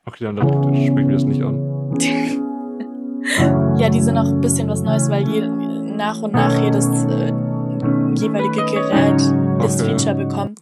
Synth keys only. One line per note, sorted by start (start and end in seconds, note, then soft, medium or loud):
0.40 3.34 B3 medium
0.40 3.35 E4 soft
0.40 3.36 G#4 soft
0.45 3.36 C#5 medium
3.36 3.44 G#3 soft
3.36 6.31 E4 medium
3.36 6.32 F#4 soft
3.42 6.33 A3 medium
3.42 6.33 C#5 medium
6.34 8.89 B3 medium
6.34 8.90 D#4 medium
6.34 8.91 A4 medium
6.39 8.18 C#5 medium
8.39 8.56 B4 medium
8.58 8.75 D#5 medium
8.76 8.96 C#5 medium
8.92 10.47 G#3 medium
8.92 10.47 D#4 medium
8.92 10.47 F#4 medium
8.97 10.47 C#5 medium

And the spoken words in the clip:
Okay, dann, dann sprechen wir das nicht an. Ja, die sind auch ein bisschen was Neues, weil je, nach und nach jedes äh, jeweilige Gerät das Okay. Feature bekommt.